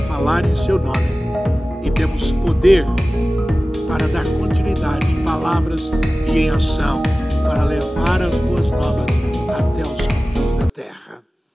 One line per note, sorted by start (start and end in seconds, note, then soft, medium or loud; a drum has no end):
0.00 0.13 D#1 loud
0.00 1.43 B4 medium
0.00 1.43 D#5 medium
0.00 3.45 G#5 medium
0.00 1.42 D#6 medium
0.18 0.89 D#1 medium
0.18 0.30 B3 medium
0.18 0.30 D#4 medium
0.18 0.26 G#4 medium
0.18 0.30 G#4 medium
0.18 0.30 B4 loud
0.18 high conga loud
0.43 0.57 G#4 loud
0.43 kick loud
0.58 0.92 B3 loud
0.58 0.92 D#4 medium
0.58 0.92 G#4 medium
0.58 0.92 B4 loud
0.58 0.69 D#5 medium
0.84 0.94 F#4 medium
0.94 1.13 D#1 loud
0.94 1.43 B3 medium
0.94 1.43 D#4 medium
0.94 1.43 G#4 medium
0.94 1.43 B4 medium
0.94 finger snap loud
0.94 kick loud
1.09 1.19 G#4 medium
1.09 high conga medium
1.20 1.30 A#1 medium
1.34 1.41 D#5 loud
1.34 low conga medium
1.45 1.59 A#3 loud
1.45 1.82 C#4 loud
1.45 1.82 F4 medium
1.45 1.82 G#4 medium
1.45 1.82 A#4 loud
1.45 5.48 A#4 medium
1.45 3.47 F5 medium
1.45 3.47 C#6 medium
1.45 kick loud
1.71 1.84 F4 medium
1.85 2.16 D#1 loud
1.85 1.94 C#4 medium
1.85 1.94 F4 medium
1.85 1.94 G#4 medium
1.85 1.94 A#4 loud
1.85 low conga medium
1.96 2.10 A#3 loud
1.96 finger snap loud
1.96 kick loud
2.21 2.74 D#1 medium
2.21 2.34 C#4 medium
2.21 2.34 F4 medium
2.21 2.35 F4 medium
2.21 2.34 G#4 medium
2.21 2.34 A#4 loud
2.21 high conga loud
2.47 2.61 A#3 loud
2.47 kick loud
2.62 2.72 F3 medium
2.62 2.96 C#4 medium
2.62 2.96 F4 medium
2.62 2.96 G#4 medium
2.62 2.96 A#4 loud
2.72 2.83 G#1 medium
2.72 high conga medium
2.72 low conga medium
2.87 3.43 A#1 loud
2.87 2.97 F3 medium
2.87 high conga medium
2.98 3.46 C#4 medium
2.98 3.46 F4 medium
2.98 3.46 G#4 medium
2.98 3.46 A#4 medium
2.98 finger snap loud
2.98 kick loud
3.12 3.23 G#4 loud
3.12 high conga medium
3.22 high conga medium
3.38 3.48 G#3 medium
3.49 3.59 D#1 loud
3.49 3.86 A#3 medium
3.49 3.86 D#4 medium
3.49 3.62 D#4 loud
3.49 3.86 F#4 medium
3.49 3.86 A#4 loud
3.49 5.50 D#5 medium
3.49 5.50 F#5 medium
3.49 5.50 D#6 medium
3.49 kick loud
3.49 maracas medium
3.74 3.89 G#4 medium
3.74 open hi-hat medium
3.74 maracas medium
3.89 4.20 D#1 loud
3.89 3.98 A#3 medium
3.89 3.98 D#4 medium
3.89 3.98 F#4 medium
3.89 3.98 A#4 loud
3.89 high conga medium
3.89 low conga medium
3.89 maracas soft
4.00 4.08 G#4 loud
4.00 finger snap loud
4.00 kick loud
4.00 maracas medium
4.25 4.96 D#1 medium
4.25 4.37 A#3 medium
4.25 4.33 D#4 medium
4.25 4.37 D#4 medium
4.25 4.37 F#4 medium
4.25 4.37 A#4 loud
4.25 open hi-hat medium
4.25 high conga loud
4.25 maracas loud
4.40 maracas soft
4.50 4.64 D#4 medium
4.50 kick loud
4.50 maracas soft
4.65 4.99 A#3 medium
4.65 4.99 D#4 medium
4.65 4.99 F#4 medium
4.65 4.99 A#4 loud
4.65 4.75 A#4 medium
4.65 maracas soft
4.76 mid tom medium
4.76 open hi-hat medium
4.76 maracas loud
4.91 5.00 C#4 medium
4.91 maracas soft
5.01 5.20 D#1 loud
5.01 5.50 A#3 medium
5.01 5.50 D#4 medium
5.01 5.50 F#4 medium
5.01 5.50 A#4 medium
5.01 finger snap loud
5.01 kick loud
5.01 maracas medium
5.16 5.26 D#4 medium
5.16 mid tom medium
5.16 high conga medium
5.27 5.37 A#1 medium
5.27 open hi-hat medium
5.27 maracas loud
5.42 5.47 A#4 loud
5.42 low conga medium
5.42 maracas soft
5.52 5.89 A#3 loud
5.52 5.89 D#4 medium
5.52 5.66 D#4 loud
5.52 5.89 G4 medium
5.52 5.89 A#4 loud
5.52 7.54 A#4 medium
5.52 9.55 D#5 medium
5.52 7.54 G5 medium
5.52 7.54 D#6 medium
5.52 kick loud
5.52 maracas medium
5.78 5.91 A#4 medium
5.78 open hi-hat medium
5.78 maracas loud
5.92 6.23 D#1 loud
5.92 6.01 A#3 loud
5.92 6.02 D#4 medium
5.92 6.01 D#4 medium
5.92 6.01 G4 medium
5.92 6.01 A#4 loud
5.92 low conga loud
5.92 maracas soft
6.03 6.17 D#4 loud
6.03 finger snap loud
6.03 kick loud
6.03 maracas soft
6.27 6.74 D#1 medium
6.27 6.40 A#3 medium
6.27 6.40 D#4 medium
6.27 6.40 G4 medium
6.27 6.42 A#4 medium
6.27 6.40 A#4 loud
6.27 mid tom medium
6.27 open hi-hat medium
6.27 high conga loud
6.27 maracas medium
6.43 maracas soft
6.54 6.67 D#4 loud
6.54 kick loud
6.54 maracas medium
6.68 6.78 A#3 medium
6.68 7.02 A#3 loud
6.68 7.02 D#4 medium
6.68 7.02 G4 medium
6.68 7.02 A#4 loud
6.68 maracas soft
6.79 6.90 D#1 medium
6.79 mid tom medium
6.79 open hi-hat medium
6.79 high conga medium
6.79 low conga medium
6.79 maracas medium
6.94 7.04 A#4 medium
6.94 high conga medium
6.94 maracas soft
7.05 7.53 A#3 medium
7.05 7.53 D#4 medium
7.05 7.53 G4 medium
7.05 7.53 A#4 medium
7.05 finger snap loud
7.05 kick loud
7.05 maracas soft
7.19 7.29 C#4 loud
7.19 high conga medium
7.30 7.49 C#2 medium
7.30 open hi-hat medium
7.30 high conga medium
7.30 maracas medium
7.45 7.55 D#5 loud
7.45 maracas soft
7.55 7.66 D#1 loud
7.55 7.93 B3 medium
7.55 7.93 D#4 medium
7.55 7.69 G#4 loud
7.55 7.93 G#4 medium
7.55 9.57 B4 medium
7.55 7.93 B4 loud
7.55 10.70 G#5 medium
7.55 9.57 D#6 medium
7.55 kick loud
7.55 maracas soft
7.81 7.95 C#5 medium
7.81 open hi-hat medium
7.81 maracas medium
7.96 8.27 D#1 loud
7.96 8.04 B3 medium
7.96 8.04 D#4 medium
7.96 8.04 G#4 medium
7.96 8.04 B4 loud
7.96 high conga medium
7.96 low conga medium
7.96 maracas soft
8.07 8.15 C#5 loud
8.07 finger snap loud
8.07 kick loud
8.07 maracas soft
8.32 9.03 D#1 medium
8.32 8.44 B3 medium
8.32 8.44 D#4 medium
8.32 8.44 G#4 medium
8.32 8.40 G#4 medium
8.32 8.44 B4 loud
8.32 open hi-hat medium
8.32 high conga loud
8.32 maracas medium
8.47 maracas soft
8.57 8.71 G#4 loud
8.57 kick loud
8.57 maracas medium
8.72 9.06 B3 medium
8.72 9.06 D#4 medium
8.72 9.06 G#4 medium
8.72 9.06 B4 loud
8.72 8.82 D#5 medium
8.72 maracas soft
8.83 mid tom medium
8.83 open hi-hat medium
8.83 maracas medium
8.97 9.07 F#4 medium
8.97 maracas soft
9.08 9.27 D#1 medium
9.08 9.57 B3 medium
9.08 9.57 D#4 medium
9.08 9.57 G#4 medium
9.08 9.57 B4 medium
9.08 finger snap loud
9.08 kick loud
9.08 maracas soft
9.23 9.33 G#4 medium
9.23 mid tom medium
9.23 high conga medium
9.33 9.44 A#1 medium
9.33 open hi-hat medium
9.33 maracas medium
9.48 9.54 D#5 loud
9.48 low conga medium
9.48 maracas soft
9.59 9.73 A#3 loud
9.59 9.96 C#4 medium
9.59 9.96 F4 medium
9.59 9.96 G#4 medium
9.59 9.96 A#4 loud
9.59 10.70 A#4 medium
9.59 10.70 F5 medium
9.59 10.70 C#6 medium
9.59 kick loud
9.59 maracas soft
9.74 maracas soft
9.84 9.98 F4 medium
9.84 open hi-hat medium
9.84 maracas medium
9.99 10.30 D#1 loud
9.99 10.09 A#3 medium
9.99 10.08 C#4 medium
9.99 10.08 F4 medium
9.99 10.08 G#4 medium
9.99 10.08 A#4 loud
9.99 finger snap medium
9.99 low conga loud
9.99 maracas soft
10.09 10.23 A#3 loud
10.09 finger snap loud
10.09 kick loud
10.09 low conga medium
10.09 maracas medium
10.25 maracas soft
10.35 10.70 D#1 medium
10.35 10.47 C#4 medium
10.35 10.47 F4 medium
10.35 10.49 F4 medium
10.35 10.47 G#4 medium
10.35 10.47 A#4 loud
10.35 mid tom loud
10.35 open hi-hat medium
10.35 high conga loud
10.35 maracas medium
10.52 maracas soft
10.60 10.70 A#3 loud
10.60 kick loud
10.60 maracas soft